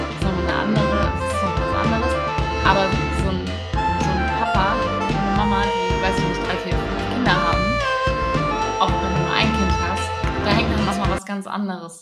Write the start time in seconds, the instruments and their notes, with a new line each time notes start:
0.10 snare
0.21 fingered electric bass D2, horn section F3 C4 C5, tonewheel organ C4 E4 F4 G4, kick, ride
0.49 fingered electric bass D3, ride
0.76 fingered electric bass D2, harmonica C5, snare, ride
0.94 harmonica D5
1.03 fingered electric bass F2, harmonica A4, kick, ride
1.20 harmonica C5
1.30 harmonica D5, ride
1.45 harmonica A4, snare
1.56 tonewheel organ C4 E4 F4 A4, horn section C4 E4 F4 C5, kick, ride
1.60 harmonica C5
1.72 fingered electric bass F2, harmonica D5
1.84 fingered electric bass D2, snare, ride
1.88 harmonica A4
2.02 harmonica C5
2.10 horn section C4 E4 F4 C5, ride
2.16 harmonica D5
2.27 harmonica A4, snare
2.37 fingered electric bass D2, horn section F3 C4 C5, tonewheel organ C4 E4 F4 A4, kick, ride
2.42 harmonica A4
2.65 fingered electric bass D3, kick, ride
2.92 fingered electric bass D2, kick, snare, ride
3.19 fingered electric bass F2, kick, ride
3.47 ride
3.72 tonewheel organ C4 E4 F4 A4, horn section C4 E4 F4 C5, kick, ride
3.77 harmonica A5
3.88 fingered electric bass F2
4.00 fingered electric bass D2, harmonica G#5, snare, ride
4.18 harmonica G5
4.26 horn section C4 E4 F4 C5, ride
4.31 harmonica A5
4.46 harmonica F5
4.54 fingered electric bass G1, horn section A3 A#3 F4 A4, tonewheel organ A#3 D4 F4 A4, kick, ride
4.58 harmonica D5
4.73 harmonica C5
4.81 fingered electric bass G2, ride
4.87 harmonica D5
5.01 harmonica A4
5.08 fingered electric bass G1, snare, ride
5.14 harmonica G4
5.36 fingered electric bass A#1, kick, ride
5.40 harmonica A#4
5.63 ride
5.89 horn section A3 A#3 F4 A4, tonewheel organ A#3 D4 F4 G4, kick, ride
6.04 fingered electric bass A#1
6.17 fingered electric bass G1, snare, ride
6.44 horn section A3 A#3 F4 A4, ride
6.70 fingered electric bass G1, horn section G3 A#3 F4 G4, tonewheel organ A#3 D4 F4 A4, kick, ride
6.98 fingered electric bass G2, ride
7.25 fingered electric bass G1, harmonica D5, snare, ride
7.53 fingered electric bass A#1, kick, ride
7.80 ride
7.85 harmonica C5
8.06 horn section A3 A#3 F4 A4, tonewheel organ A#3 D4 F4 A4, kick, ride
8.10 harmonica C5
8.21 fingered electric bass A#1
8.34 fingered electric bass G1, harmonica D5, snare, ride
8.52 harmonica A4
8.60 horn section G3 A#3 F4 G4, ride
8.87 fingered electric bass D2, clean electric guitar E3 A3 C4 F4, horn section F3 C4, tonewheel organ C4 E4 F4 A4, kick, ride
8.92 harmonica A4
9.15 fingered electric bass D3, ride
9.42 fingered electric bass D2, clean electric guitar E3 A3 C4 F4, snare, ride
9.70 fingered electric bass F2, kick, ride
9.83 clean electric guitar A3 C4 F4
9.97 ride
10.23 horn section G3 C4 E4 G4, tonewheel organ C4 E4 F4 G4, kick, ride
10.38 fingered electric bass F2
10.50 fingered electric bass D2, clean electric guitar E3 A3 C4 F4, snare, ride
10.77 horn section G3 C4 E4 G4, ride
10.91 clean electric guitar A3 C4 F4
11.03 fingered electric bass D2, horn section F3 C4, tonewheel organ C4 E4 F4 C5, kick, ride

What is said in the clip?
Ist noch mal 'ne andere es ist noch mal was anderes. Ja. Aber so 'n so ein Papa und eine Mama, die, weiß ich nicht, drei, vier, fünf Kinder haben, auch wenn du nur ein Kind hast, Oder da hängt dann nochmal was ganz anderes